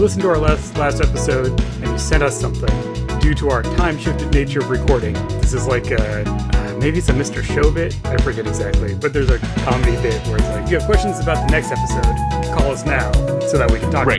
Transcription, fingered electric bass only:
Already playing: F#2
0.34 G#1
0.48 C#2
0.75 A1
0.89 A#1
1.03 B1
1.44 A1
1.58 B1
1.85 C#2
2.41 B1
2.68 B2
2.96 B1
3.10 C2
3.23 C#2
3.64 B1
4.06 C#2
4.33 C#3
4.74 C#2
5.02 E2
5.15 F#1
5.29 G1
5.43 G#1
5.84 F#1
5.98 G#1
6.26 B1
6.80 G#1
7.08 G#2
7.36 G#1
7.49 F1
7.63 F#1
8.05 E1
8.46 F#1
8.74 F#2
9.14 G#1
9.42 A1
9.56 A1
9.69 A#1
9.84 B1
10.25 A1
10.39 B1
10.66 C#2
11.21 B1
11.49 B2
11.76 B1
11.90 C2
12.04 C#2
12.45 B1
12.86 C#2
13.14 C#3
13.55 C#2
13.83 E2
13.96 F#1
14.10 G1

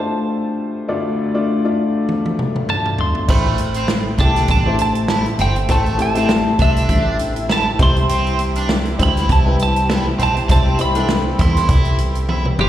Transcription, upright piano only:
Already playing: D2 D3 G4 D5
0.00 A3 D4 F4 C5
0.88 D2 D3 A3 D4 F4 D5
1.34 A3 D4 F4 D5
1.65 A3 D4 F4 D5
3.28 A2 A3 C4 E4 C5
4.19 A3 C4 E4 G4
4.66 A3 C4 E4 C5
5.69 A2 A3 C4 E4 C5
5.98 A3 C4 E4 G4
6.15 A3 C4 E4 C5
7.79 C3 G3 C4 E4 C5
8.99 G3 C4 E4 C5
9.46 G3 C4 E4 B4
10.19 C4
10.49 G3 C4 E4 C5
10.79 G3 C4 E4 C5
10.97 G3 C4 E4 A4

